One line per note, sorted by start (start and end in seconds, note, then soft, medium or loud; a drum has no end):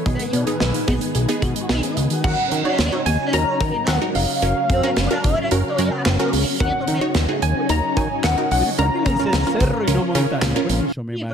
0.00 2.20 B3 medium
0.06 0.17 B1 loud
0.06 0.14 D#3 medium
0.06 2.22 D#3 medium
0.06 2.22 G#3 medium
0.06 0.37 B3 medium
0.06 0.37 D#4 medium
0.06 2.22 G#4 medium
0.06 0.37 G#4 medium
0.06 1.66 B4 loud
0.06 kick loud
0.06 closed hi-hat medium
0.19 0.27 G#3 medium
0.19 closed hi-hat medium
0.33 0.45 B2 loud
0.33 0.41 B3 medium
0.33 closed hi-hat medium
0.46 0.77 B3 medium
0.46 0.77 D#4 medium
0.46 0.54 G#4 medium
0.46 0.77 G#4 medium
0.46 closed hi-hat soft
0.60 0.72 B1 loud
0.60 0.68 D#5 medium
0.60 snare loud
0.74 0.82 D#3 medium
0.74 closed hi-hat medium
0.88 0.99 B1 loud
0.88 0.96 G#3 medium
0.88 1.18 B3 medium
0.88 1.18 D#4 medium
0.88 1.18 G#4 loud
0.88 kick loud
0.88 closed hi-hat medium
1.01 1.09 B3 medium
1.01 closed hi-hat medium
1.15 1.27 B1 loud
1.15 1.23 G#4 medium
1.15 closed hi-hat medium
1.28 1.59 B3 medium
1.28 1.59 D#4 medium
1.28 1.59 G#4 loud
1.28 1.36 D#5 medium
1.28 closed hi-hat medium
1.42 1.54 B2 loud
1.42 1.50 D#3 medium
1.42 kick medium
1.42 closed hi-hat medium
1.56 1.64 G#3 medium
1.56 closed hi-hat medium
1.69 1.81 B1 loud
1.69 1.77 B3 medium
1.69 2.10 B3 medium
1.69 2.10 D#4 medium
1.69 2.10 G#4 loud
1.69 snare loud
1.83 1.91 G#4 medium
1.83 closed hi-hat medium
1.97 2.08 C#2 medium
1.97 2.05 D#5 medium
1.97 closed hi-hat medium
2.10 2.18 D#3 medium
2.10 closed hi-hat medium
2.24 2.36 D#2 loud
2.24 10.93 C#3 medium
2.24 6.56 F#3 medium
2.24 10.93 C#4 medium
2.24 4.40 D#4 medium
2.24 2.55 D#4 medium
2.24 2.55 F#4 medium
2.24 2.55 A#4 medium
2.24 2.75 F#5 loud
2.24 kick loud
2.24 crash loud
2.51 2.63 D#3 medium
2.51 closed hi-hat medium
2.65 2.85 D#4 medium
2.65 2.85 F#4 medium
2.65 2.85 C#5 medium
2.78 2.90 D#2 loud
2.78 snare loud
2.78 closed hi-hat medium
2.92 3.23 D#4 medium
2.92 3.23 F#4 medium
2.92 3.23 C#5 medium
3.06 3.17 D#2 loud
3.06 3.34 G#5 loud
3.06 closed hi-hat medium
3.33 3.45 D#2 loud
3.33 3.54 D#4 medium
3.33 3.54 F#4 medium
3.33 3.54 A#4 medium
3.33 3.60 A#5 loud
3.33 closed hi-hat medium
3.61 3.72 D#3 loud
3.61 3.91 D#4 medium
3.61 3.91 F#4 medium
3.61 3.91 A#4 medium
3.61 3.89 A#5 loud
3.61 kick medium
3.61 closed hi-hat medium
3.88 3.99 D#2 loud
3.88 4.00 F#5 loud
3.88 snare loud
3.88 clap medium
3.88 closed hi-hat medium
4.01 4.32 D#4 medium
4.01 4.32 F#4 medium
4.01 4.32 A#4 medium
4.15 4.26 F1 medium
4.15 5.75 F5 loud
4.15 open hi-hat medium
4.42 4.54 F#1 loud
4.42 4.73 C#4 medium
4.42 4.73 F#4 medium
4.42 4.73 A#4 medium
4.42 6.58 F5 medium
4.42 closed hi-hat medium
4.70 4.81 F#2 loud
4.70 kick medium
4.70 closed hi-hat medium
4.83 5.04 C#4 medium
4.83 5.04 F#4 medium
4.83 5.04 A#4 loud
4.97 5.08 F#1 medium
4.97 snare loud
4.97 closed hi-hat medium
5.11 5.41 C#4 medium
5.11 5.41 F#4 medium
5.11 5.41 A#4 loud
5.24 5.36 F#1 loud
5.24 kick loud
5.24 closed hi-hat medium
5.51 5.63 F#1 loud
5.51 5.72 C#4 medium
5.51 5.72 F#4 medium
5.51 5.72 A#4 loud
5.51 closed hi-hat medium
5.78 5.90 F#2 loud
5.78 6.09 C#4 medium
5.78 6.09 F#4 medium
5.78 6.09 A#4 loud
5.78 closed hi-hat medium
6.06 6.17 F#1 loud
6.06 snare loud
6.06 clap loud
6.06 closed hi-hat medium
6.19 6.50 C#4 loud
6.19 6.50 F#4 medium
6.19 6.50 A#4 loud
6.33 6.45 C#2 medium
6.33 open hi-hat medium
6.60 6.72 D#2 loud
6.60 8.76 F#3 medium
6.60 6.91 D#4 medium
6.60 8.76 D#4 medium
6.60 6.91 F#4 medium
6.60 6.91 A#4 medium
6.60 7.11 F#5 loud
6.60 kick loud
6.88 6.99 D#3 loud
6.88 closed hi-hat medium
7.01 7.22 D#4 medium
7.01 7.22 F#4 medium
7.01 7.22 C#5 medium
7.15 7.27 D#2 loud
7.15 snare loud
7.15 closed hi-hat medium
7.28 7.59 D#4 medium
7.28 7.59 F#4 medium
7.28 7.59 G#4 medium
7.42 7.54 D#2 loud
7.42 7.68 G#5 loud
7.42 closed hi-hat medium
7.69 7.81 D#2 loud
7.69 7.90 D#4 medium
7.69 7.90 F#4 medium
7.69 7.90 A#4 medium
7.69 7.98 A#5 loud
7.69 closed hi-hat medium
7.97 8.08 D#3 loud
7.97 8.27 D#4 medium
7.97 8.27 F#4 medium
7.97 8.27 C#5 medium
7.97 8.25 G#5 loud
7.97 kick medium
7.97 closed hi-hat medium
8.24 8.36 D#2 loud
8.24 8.50 F#5 loud
8.24 snare loud
8.24 clap medium
8.24 closed hi-hat medium
8.38 8.68 D#4 medium
8.38 8.68 F#4 medium
8.38 8.68 A#4 medium
8.51 8.63 B1 medium
8.51 8.64 F#5 medium
8.51 open hi-hat medium
8.78 8.90 C#2 loud
8.78 10.93 F3 medium
8.78 9.09 C#4 medium
8.78 9.09 F4 medium
8.78 10.93 F4 medium
8.78 9.09 A#4 medium
8.78 9.05 A#5 loud
8.78 closed hi-hat medium
9.06 9.17 C#3 loud
9.06 10.11 A#5 loud
9.06 kick medium
9.06 closed hi-hat medium
9.19 9.40 C#4 medium
9.19 9.40 F4 medium
9.19 9.40 A#4 medium
9.33 9.45 C#2 medium
9.33 snare loud
9.33 closed hi-hat medium
9.47 9.77 C#4 medium
9.47 9.77 F4 medium
9.47 9.77 A#4 medium
9.60 9.72 C#2 loud
9.60 kick loud
9.60 closed hi-hat medium
9.88 9.99 C#2 loud
9.88 10.08 C#4 medium
9.88 10.08 F4 medium
9.88 10.08 A#4 loud
9.88 closed hi-hat medium
10.15 10.26 C#3 loud
10.15 10.46 C#4 medium
10.15 10.46 F4 medium
10.15 10.46 A#4 loud
10.15 closed hi-hat medium
10.42 10.54 C#2 loud
10.42 snare loud
10.42 clap medium
10.42 closed hi-hat medium
10.56 10.86 C#4 medium
10.56 10.87 F4 medium
10.56 10.86 A#4 loud
10.69 10.81 A#1 loud
10.69 closed hi-hat medium